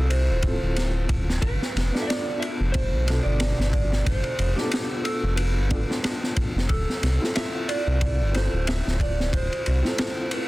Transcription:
Already playing: analog synth bass C2, felt piano C4 E4 F4 A4, electric slide guitar A4
0.10 electric slide guitar C5, ride
0.30 analog synth bass D1
0.42 felt piano C4 E4, kick, ride
0.46 felt piano F4 A4
0.62 analog synth bass D1
0.76 snare, ride
1.09 analog synth bass D1, kick, ride
1.30 snare
1.42 analog synth bass G1, electric slide guitar B4, kick, ride
1.62 snare
1.75 analog synth bass F1, snare, ride
1.92 felt piano B3 D4 F4, snare
1.97 felt piano A4
2.02 electric slide guitar E5
2.07 electric slide guitar D5, snare, ride
2.40 electric slide guitar E5, ride
2.60 analog synth bass F1
2.72 electric slide guitar C5, kick, ride
2.92 analog synth bass B1
3.04 felt piano B2 D4 F4, ride
3.10 felt piano A4, snare
3.23 analog synth bass G1, electric slide guitar D5
3.40 snare, ride
3.58 analog synth bass G1, snare
3.71 electric slide guitar D5, kick, ride
3.93 snare
4.05 analog synth bass G1, electric slide guitar C5, kick, ride
4.24 ride
4.39 analog synth bass F1, ride
4.56 felt piano B3 D4 F4, electric slide guitar G4, snare
4.61 felt piano A4
4.72 snare, ride
5.04 electric slide guitar A4, ride
5.23 analog synth bass F1
5.36 electric slide guitar B4, ride
5.57 analog synth bass G1
5.69 felt piano B3 D4 F4, kick, ride
5.74 felt piano A4
5.91 snare
6.04 snare, ride
6.23 snare
6.36 kick, ride
6.55 analog synth bass F1, snare
6.69 analog synth bass D1, electric slide guitar A4, kick, ride
6.90 snare
7.03 analog synth bass C2, snare, ride
7.19 felt piano C4 E4 F4
7.24 felt piano A4, snare
7.36 electric slide guitar E5, snare, ride
7.68 electric slide guitar D5, ride
7.87 analog synth bass C2
8.01 kick, ride
8.20 analog synth bass G1
8.31 felt piano C4 E4 F4, electric slide guitar C5, ride
8.36 felt piano A4, snare
8.53 analog synth bass D1
8.67 electric slide guitar E5, snare, ride
8.87 analog synth bass D1, snare
9.00 electric slide guitar D5, kick, ride
9.20 snare
9.33 analog synth bass D1, electric slide guitar C5, kick, ride
9.53 ride
9.66 analog synth bass C2, ride
9.82 felt piano C4 E4 F4, snare
9.88 felt piano A4
9.98 snare, ride
10.31 electric slide guitar B4, ride

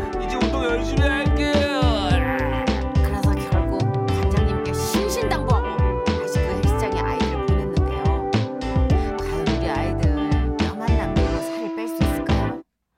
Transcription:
Already playing: clean electric guitar A3 D4 G4, analog polysynth D4 F#4 G4 A4
0.12 analog synth bass E1, analog synth lead F#4, muted clean electric guitar stroke, closed hi-hat
0.26 clean electric guitar A3 D4 G4
0.40 analog synth bass B1, analog synth lead E4, muted clean electric guitar stroke, snare, closed hi-hat
0.54 clean electric guitar A3 D4 G4
0.68 analog synth bass G1, clean electric guitar A3 D4 G4, closed hi-hat
0.83 muted clean electric guitar stroke
0.97 analog synth lead D4, muted clean electric guitar stroke, kick, closed hi-hat
1.11 clean electric guitar A3 D4 G4
1.25 analog synth bass B1, clean electric guitar A3 D4 G4, kick, closed hi-hat
1.39 muted clean electric guitar stroke
1.53 analog synth bass E2, analog synth lead D4, snare, closed hi-hat
1.67 muted clean electric guitar stroke
1.81 analog synth bass D2, clean electric guitar A3 D4 A4, analog synth lead D4, kick, open hi-hat
1.96 analog synth bass E1, clean electric guitar A3 D4 G4
2.10 analog synth bass A1, clean electric guitar C4 D4 G4, analog polysynth C4 D4 G4 B4, analog synth lead C4, kick, closed hi-hat
2.38 analog synth bass A1, muted clean electric guitar stroke, closed hi-hat
2.53 clean electric guitar C4 D4 G4
2.67 analog synth bass C2, muted clean electric guitar stroke, snare, closed hi-hat
2.81 clean electric guitar C4 D4 G4, closed hi-hat
2.95 analog synth bass D2, clean electric guitar C4 D4 G4, kick, open hi-hat
3.09 muted clean electric guitar stroke
3.23 analog synth bass C2, analog synth lead D4, muted clean electric guitar stroke, kick, closed hi-hat
3.37 clean electric guitar C4 D4 G4
3.51 analog synth bass A1, clean electric guitar C4 D4 G4, analog synth lead E4, kick, closed hi-hat
3.65 muted clean electric guitar stroke
3.80 analog synth bass A2, analog synth lead G4, muted clean electric guitar stroke, closed hi-hat, high tom
3.94 muted clean electric guitar stroke, mid tom
4.08 analog synth bass A1, clean electric guitar C4 D4 A4, mid tom, open hi-hat
4.22 analog synth bass B1, clean electric guitar C4 D4 G4, floor tom
4.36 analog synth bass E1, clean electric guitar A3 D4 G4, analog polysynth D4 F#4 G4 A4, analog synth lead A4, kick, closed hi-hat
4.65 analog synth bass E1, muted clean electric guitar stroke, closed hi-hat
4.79 clean electric guitar A3 D4 G4
4.93 analog synth bass B1, analog synth lead C5, snare, closed hi-hat
5.07 clean electric guitar A3 D4 G4
5.21 analog synth bass G1, clean electric guitar A3 D4 G4, closed hi-hat
5.35 muted clean electric guitar stroke
5.50 analog synth lead B4, muted clean electric guitar stroke, kick, closed hi-hat
5.64 clean electric guitar A3 D4 G4
5.78 analog synth bass B1, clean electric guitar A3 D4 G4, kick, closed hi-hat
6.06 analog synth bass E2, snare, closed hi-hat
6.21 muted clean electric guitar stroke
6.35 analog synth bass D2, clean electric guitar A3 D4 A4, kick, open hi-hat
6.49 analog synth bass E1, clean electric guitar A3 D4 G4
6.62 analog synth bass A1, analog polysynth C4 D4 G4 B4, clean electric guitar C4 D4 G4, analog synth lead A4, kick, closed hi-hat
6.92 analog synth bass A1, muted clean electric guitar stroke, closed hi-hat
7.06 clean electric guitar C4 D4 G4
7.20 analog synth bass C2, snare, closed hi-hat
7.35 clean electric guitar C4 D4 G4
7.39 analog synth lead G4
7.48 analog synth bass D2, clean electric guitar C4 D4 G4, kick, closed hi-hat
7.63 muted clean electric guitar stroke
7.76 analog synth bass C2, analog synth lead G4, muted clean electric guitar stroke, kick, closed hi-hat
7.91 clean electric guitar C4 D4 G4
8.05 analog synth bass A1, clean electric guitar C4 D4 G4, kick, closed hi-hat
8.19 muted clean electric guitar stroke
8.33 analog synth bass A2, analog synth lead C4, muted clean electric guitar stroke, snare, closed hi-hat
8.47 muted clean electric guitar stroke
8.61 analog synth bass A1, clean electric guitar C4 D4 A4, open hi-hat
8.76 analog synth bass B1, clean electric guitar C4 D4 G4, kick
8.89 analog synth bass E1, clean electric guitar A3 D4 G4, analog polysynth D4 G4 A4 F#5, analog synth lead G4, kick, closed hi-hat
9.18 analog synth bass E1, muted clean electric guitar stroke, closed hi-hat
9.32 clean electric guitar A3 D4 G4
9.46 analog synth bass B1, analog synth lead E4, snare, closed hi-hat
9.61 clean electric guitar A3 D4 G4
9.75 analog synth bass G1, clean electric guitar A3 D4 G4, closed hi-hat
9.89 muted clean electric guitar stroke
10.03 analog synth lead D4, muted clean electric guitar stroke, kick, closed hi-hat
10.17 clean electric guitar A3 D4 G4
10.31 analog synth bass B1, clean electric guitar A3 D4 G4, kick, closed hi-hat
10.59 analog synth bass E2, snare, closed hi-hat
10.74 muted clean electric guitar stroke
10.88 analog synth bass D2, clean electric guitar A3 D4 A4, analog synth lead E4, kick, open hi-hat
11.02 analog synth bass E1, clean electric guitar A3 D4 G4
11.16 analog synth bass A1, analog polysynth C4 D4 G4 B4, clean electric guitar C4 D4 G4, kick, snare, crash
12.00 analog synth bass A1, analog polysynth C4 D4 G4 B4, clean electric guitar C4 D4 G4, kick, snare
12.28 analog synth bass A1, analog polysynth C4 D4 G4 B4, clean electric guitar C4 D4 G4, kick, snare

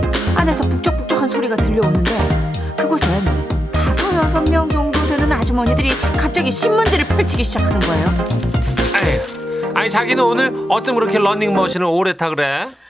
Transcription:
Already playing: string machine G#3 C4 F4
0.03 synth pluck G#3 C4 F4 G#4 C5, kick
0.14 snare, clap, closed hi-hat, tambourine
0.27 analog synth bass F2
0.38 analog synth bass F3, synth pluck F5, kick, closed hi-hat
0.51 synth pluck G#3 C4 F4 G#4 C5
0.62 analog synth bass F2, closed hi-hat
0.86 synth pluck D#5, kick, closed hi-hat
1.10 synth pluck G#3 C4 F4 G#4 C5
1.34 synth pluck A#4
1.58 analog synth bass D#2, string machine D#3 D#4 G4 A#4, synth pluck G3 A#3 D#4 G4 A#4, kick, closed hi-hat
1.82 analog synth bass D#2, synth pluck D#5, closed hi-hat
1.95 kick
2.06 snare, clap, closed hi-hat, tambourine
2.19 analog synth bass D#2, synth pluck G3 A#3 D#4 G4 A#4
2.30 analog synth bass D#3, synth pluck F5, kick, closed hi-hat
2.54 analog synth bass D#2, closed hi-hat
2.78 synth pluck G3 A#3 D#4 G4 A#4 D#5, closed hi-hat
3.02 analog synth bass D#2, synth pluck F5, snare, clap, closed hi-hat, tambourine
3.26 analog synth bass D2, synth pluck G3 A#3 D#4 G4 A#4, closed hi-hat
3.50 analog synth bass D#2, string machine C4, kick, closed hi-hat
3.74 analog synth bass D#2, synth pluck D#5, closed hi-hat
3.87 synth pluck G3 C4 D#4 G4 C5, kick
3.98 snare, clap, closed hi-hat, tambourine
4.11 analog synth bass D#2
4.22 analog synth bass D#3, synth pluck F5, kick, closed hi-hat
4.35 synth pluck G3 C4 D#4 G4 C5
4.46 analog synth bass D#2, closed hi-hat
4.70 synth pluck D#5, kick, closed hi-hat
4.94 analog synth bass D#2, synth pluck G3 C4 D#4 G4 C5, snare, clap, closed hi-hat, tambourine
5.18 analog synth bass D#2, string machine D#3 D#4 A#4, synth pluck G3 A#3 D#4 G4 A#4, kick, closed hi-hat
5.42 kick, closed hi-hat
5.66 analog synth bass D#2, synth pluck D#5, closed hi-hat
5.79 kick
5.90 snare, clap, closed hi-hat, tambourine
6.03 analog synth bass D#2, synth pluck G3 A#3 D#4 G4 A#4
6.14 analog synth bass D#3, synth pluck F5, kick, closed hi-hat
6.38 analog synth bass G2, closed hi-hat
6.62 synth pluck G3 A#3 D#4 G4 A#4 D#5, closed hi-hat
6.86 analog synth bass D#2, synth pluck F5, snare, clap, closed hi-hat, tambourine
7.10 analog synth bass F2, synth pluck G#3 C4 F4 G#4 C5, string machine G#3 C4 F4, closed hi-hat
7.34 kick, closed hi-hat
7.58 analog synth bass F2, synth pluck D#5, closed hi-hat
7.71 synth pluck G#3 C4 F4 G#4 A#4, kick
7.82 snare, clap, closed hi-hat, tambourine
7.95 analog synth bass F2
8.06 analog synth bass F3, synth pluck F5, kick, closed hi-hat
8.19 synth pluck G#3 C4 F4 G#4 C5
8.30 analog synth bass A#1, string machine A#3, closed hi-hat
8.43 analog synth bass A#1
8.54 analog synth bass A#1, synth pluck F5, kick, closed hi-hat
8.67 analog synth bass C2
8.78 analog synth bass A#1, synth pluck A#3 C4 F4 A#4 C5, snare, clap, closed hi-hat, tambourine
9.02 analog synth bass D2, synth pluck A#4, soft synth lead C5, kick, open hi-hat
9.26 string machine D#2 D#3 A#3 G4, soft synth lead A#4
9.63 synth pluck G3 A#3 D#4 G4
9.74 soft synth lead A#4
9.98 soft synth lead F4
10.11 synth pluck G3 A#3 D#4 G4
10.35 synth pluck G3 A#3 D#4 F4
10.46 soft synth lead G4
10.71 soft synth lead G4
10.95 soft synth lead G4
11.07 synth pluck G3 A#3 D#4 G4
11.18 string machine C4
11.43 soft synth lead A#4
11.55 synth pluck D#2 G3 C4 D#4 G4
11.66 soft synth lead C5

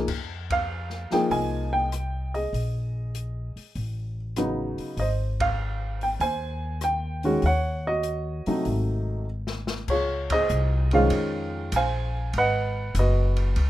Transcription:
0.08 upright bass F2, kick, crash
0.50 grand piano F5, kick, ride
0.90 snare
1.11 grand piano F3 A#3 D#4 G#4 G5, muted upright bass stroke, snare, open hi-hat
1.30 upright bass C2, grand piano D#5 G#5, open hi-hat
1.73 grand piano G5
1.92 cross-stick, closed hi-hat
2.34 grand piano G#4 D#5, open hi-hat
2.53 upright bass A#1, open hi-hat
3.15 closed hi-hat
3.56 muted upright bass stroke, open hi-hat
3.75 upright bass A1, open hi-hat
4.36 grand piano C#3 F#3 B3 D#4, cross-stick, closed hi-hat
4.78 muted upright bass stroke, open hi-hat
4.97 upright bass G#1, grand piano D#5, open hi-hat
5.01 grand piano C5
5.40 grand piano F5, kick, ride
6.01 grand piano G5, open hi-hat
6.20 upright bass D#2, grand piano C5 G#5, open hi-hat
6.81 grand piano G5, cross-stick, closed hi-hat
7.23 grand piano D#3 G#3 C#4 F#4, open hi-hat
7.42 upright bass D#2, grand piano F#5, open hi-hat
7.47 grand piano C#5
7.87 grand piano F#4 D#5
8.03 closed hi-hat
8.46 grand piano C3 F#3 A3 D#4, muted upright bass stroke, open hi-hat
8.65 upright bass G#1, open hi-hat
9.47 snare
9.67 snare
9.88 upright bass C#2, grand piano F4 G#4 C#5, kick, crash
10.30 grand piano G#4 C5 D#5, kick, ride
10.49 upright bass C2, hi-hat pedal
10.91 grand piano D#3 G#3 C#4 F4 G#4 C5 F5, ride
11.10 upright bass F2, ride
11.72 upright bass A#1, hi-hat pedal, ride
11.76 grand piano C5 F5 G#5
12.33 upright bass G#1, ride
12.38 grand piano B4 D#5 F#5
12.95 upright bass F#1, hi-hat pedal, ride
12.99 grand piano F#4 B4 D#5
13.37 ride
13.56 upright bass C#2, ride

